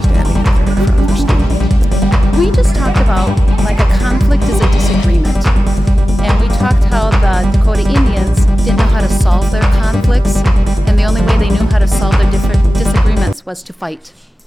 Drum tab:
HH |xxoxxxoxxxoxxxox|xxoxxxoxxxoxxxox|xxoxxxoxxxoxxxox|xxoxxxoxxxoxxxox|
CP |----x-------x---|----x-------x---|----x-------x---|----x-------x---|
BD |o---o---o---o---|o---o---o---o---|o---o---o---o---|o---o---o---o---|

HH |xxoxxxoxxxoxxxox|xxoxxxoxxxoxxxox|xxoxxxoxxxoxxxox|xxoxxxoxxxoxxxox|
CP |----x-------x---|----x-------x---|----x-------x---|----x-------x---|
BD |o---o---o---o---|o---o---o---o---|o---o---o---o---|o---o---o---o---|